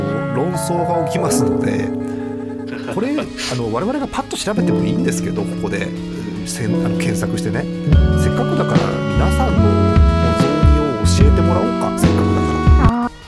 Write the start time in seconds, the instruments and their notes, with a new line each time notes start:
Already playing: tine electric piano D3 F3 E4 A4, tenor saxophone C#4
0.54 tine electric piano E5 A5
0.78 tine electric piano B4 F5
0.94 tine electric piano B4 E5
1.18 tine electric piano A4 D5
1.27 tine electric piano G#4
1.31 tine electric piano B3
1.36 tine electric piano C#4
1.40 tine electric piano A4
4.57 tine electric piano F3
4.62 tine electric piano D4
4.66 tine electric piano E4
4.71 tine electric piano A4
6.67 tine electric piano F3 D4
6.72 tine electric piano E4 B4
7.87 tine electric piano D3
7.91 fingered electric bass E2, tine electric piano G#3, tenor saxophone D4, kick
7.95 tine electric piano C#5
8.00 tine electric piano F#4
8.75 tenor saxophone C#4, snare
9.16 fingered electric bass D2
9.51 tine electric piano F#3
9.56 fingered electric bass F#2, tine electric piano A3, tenor saxophone E4
9.60 tine electric piano E4
9.65 tine electric piano G#4
9.96 fingered electric bass E2, kick
10.23 snare
10.40 snare
10.63 kick
11.04 fingered electric bass F2
11.18 fingered electric bass F#2, tine electric piano F#3 A#3, tenor saxophone E4, kick
11.23 tine electric piano E4 G4
11.99 tine electric piano A#3 E4, tenor saxophone F4
12.03 fingered electric bass F#2, tine electric piano D#4 G#4, tenor saxophone F#4, snare
12.44 fingered electric bass D#2
12.67 kick
12.78 tine electric piano D#3
12.83 fingered electric bass B1, tine electric piano A3, kick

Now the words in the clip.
論争が起きますのでこれあの我々がパッと調べてもいいんですけどここでうせんあの検索してねせっかくだから皆さんのお雑煮を教えてもらおうかせっかくだかあ